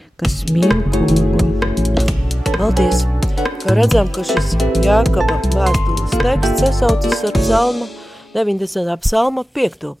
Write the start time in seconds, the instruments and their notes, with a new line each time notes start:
0.25 fm bass F#1, analog synth pad A3 C#4 E4 G#4, finger snap, kick, closed hi-hat
0.48 closed hi-hat
0.62 tine electric piano A3 E4 F#4 G#4 C#5, closed hi-hat
0.71 fm bass E1, cross-stick
0.85 fm bass F#1
0.93 tine electric piano A3 E4 F#4 G#4 C#5, closed hi-hat
1.08 fm bass F#1, closed hi-hat
1.16 closed hi-hat
1.39 fm bass F#1, kick, closed hi-hat
1.62 cross-stick
1.77 fm bass A1, closed hi-hat
1.85 closed hi-hat
2.00 closed hi-hat
2.08 fm bass B1, analog synth pad D4 F#4 A4, finger snap, kick, closed hi-hat
2.31 closed hi-hat
2.46 tine electric piano D4 A4 B4 C#5 A5, finger snap, kick, closed hi-hat
2.54 fm bass A1, cross-stick
2.69 fm bass B1
2.77 tine electric piano D4 A4 B4 C#5 G#5, closed hi-hat
2.92 fm bass B1, closed hi-hat
3.00 closed hi-hat
3.23 kick, closed hi-hat
3.37 tine electric piano D4 A4 B4 C#5 F#5, closed hi-hat
3.45 cross-stick
3.60 closed hi-hat
3.68 fm bass A2, analog synth pad C4 E4 G4 B4, cross-stick, closed hi-hat
3.83 closed hi-hat
3.91 fm bass A1, finger snap, kick, closed hi-hat
4.14 closed hi-hat
4.29 tine electric piano C4 G4 A4 B4 E5, closed hi-hat
4.37 fm bass G1, cross-stick
4.52 fm bass A1
4.60 tine electric piano C4 G4 A4 B4 E5, closed hi-hat
4.75 fm bass A1, closed hi-hat
4.83 closed hi-hat
5.06 fm bass A1, kick, closed hi-hat
5.20 synth pluck A5
5.28 synth pluck A5, cross-stick
5.43 fm bass C2, closed hi-hat
5.52 closed hi-hat
5.66 synth pluck C6, closed hi-hat
5.74 fm bass G1, analog synth pad A#3 D4 F4 A4, finger snap, kick, closed hi-hat
5.97 closed hi-hat
6.12 tine electric piano A#3 F4 G4 A4 F5, finger snap, kick, closed hi-hat
6.20 fm bass F1, cross-stick
6.35 fm bass G1
6.43 tine electric piano A#3 F4 G4 A4 E5, synth pluck G5, closed hi-hat
6.58 fm bass G1, closed hi-hat
6.66 closed hi-hat
6.89 synth pluck D5, kick, closed hi-hat
7.04 tine electric piano A#3 F4 G4 A4 D5, closed hi-hat
7.12 cross-stick
7.27 closed hi-hat
7.35 fm bass F#1, tine electric piano A3 E4 F#4 G#4 C#5, analog synth pad A3 C#4 E4 G#4, kick, crash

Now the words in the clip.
kas mīl kungu. Paldies! Kā redzam, ka šis Jākaba vēstules teksts sasaucas ar psalma 90. psalma 5.